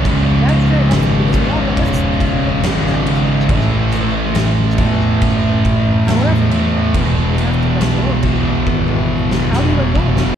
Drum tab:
CC |x-x-x-x-x-x-x-x-|x-x-x-x-x-x-x-x-|x-x-x-x---------|
SD |----o-------oo--|----o-------o---|----o------oo--o|
T1 |----------------|----------------|---------o------|
BD |o-----o-o-o-----|o-----o-o-o-----|o-----o-o-----o-|